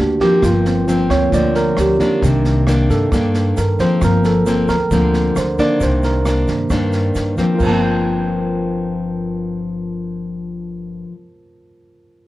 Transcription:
Already playing: G2 D#3 A#3 F#4 G4
0.00 D2 D4
0.20 F3 A#3 C4 G4, kick, snare
0.42 G1 G2 F4, kick, cross-stick, snare, shaker
0.65 C4, snare, shaker
0.88 F3 A#3 C4, snare, shaker
1.10 D2 F3 A#3 C4 C#5, kick, cross-stick, snare, shaker
1.32 D2 D3 F3 A#3 C4 D5, kick, snare, shaker
1.55 A#4, snare, shaker
1.77 D2 G4, cross-stick, snare, shaker
1.99 D#3 A#3 D4 D#4, kick, snare, shaker
2.22 C2 C3 D#3 A#3 D4, kick, snare, shaker
2.44 snare, shaker
2.67 D#3 A#3 D4, cross-stick, snare, shaker
2.90 G2 A4, kick, snare, shaker
3.12 G2 D#3 A#3 D4, kick, cross-stick, snare, shaker
3.34 snare, shaker
3.57 G2 A#4, snare, shaker
3.79 F3 A#3 C4 C5, kick, snare, shaker
4.01 G1 G2 F3 A#3 C4 A#4, kick, cross-stick, snare, shaker
4.24 A4, snare, shaker
4.46 F3 A#3 C4, snare, shaker
4.68 D2 A#4, kick, cross-stick, snare, shaker
4.91 D2 D3 F3 A#3 C4, kick, snare, shaker
5.14 snare, shaker
5.36 D2 C5, cross-stick, snare, shaker
5.58 D#3 A#3 D4 D5, kick, snare, shaker
5.80 C2 C3 C5, kick, snare, shaker
6.03 A#4, snare, shaker
6.26 D#3 A#3 D4, cross-stick, snare, shaker
6.48 G2 D#3 A#3 D4, kick, snare, shaker
6.70 G2 D#3 A#3 D4, kick, cross-stick, snare, shaker
6.93 snare, shaker
7.15 G2, snare, shaker
7.38 F3 A#3 C4, kick, snare, shaker
7.54 G2 F4
7.59 G1 F3 A#4, kick, crash, shaker
7.63 C5 A5
7.67 A#3
7.72 C4

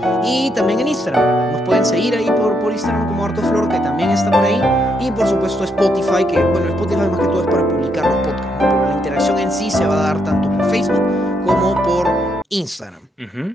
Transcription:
Already playing: A#2 C#5 E5 G#5
0.03 F#3 A#3 E4 C#5 F#5
0.59 F#3 A#3 E4 F#4 C#5
1.14 B2 A4 D5 F#5
1.70 A3 B3 D4 A4 E5
2.27 A3 B3 D4 F#4 A4 D5
2.84 E2
3.42 B3 D4 E4
3.70 F#5
4.02 G2 F5
4.32 C5 D5 A5
4.61 C2 C3 C5 G5
5.19 G3 C4 E4 G4 E5
5.77 G3 C4 E4 G4 D5
6.08 F4 D5
6.35 F1 F2 E4 C5
6.91 F3 A3 E4
7.19 D4 B4
7.47 F3 A3 C4 E4 A4
8.03 C2 C5 A5
8.60 G3 C4 D4 C5 G5
9.16 G3 C4 D4 C5 F5
9.73 G1 G2 G4 E5
10.31 G1 G2
10.59 F4 D5
10.89 G3 A3 B3 D4 B4
11.48 C2 C3 E5 B5
11.76 D5 B5
12.05 A3 C4 E4 C5 A5

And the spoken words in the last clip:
Y también en Instagram, nos pueden seguir ahí por, Instagram como Flor, que también está por ahí. Y por supuesto Spotify, que bueno, Spotify más que todo es para publicar los podcasts, ¿no? Pero la interacción en sí se va a dar tanto por Facebook como por Instagram.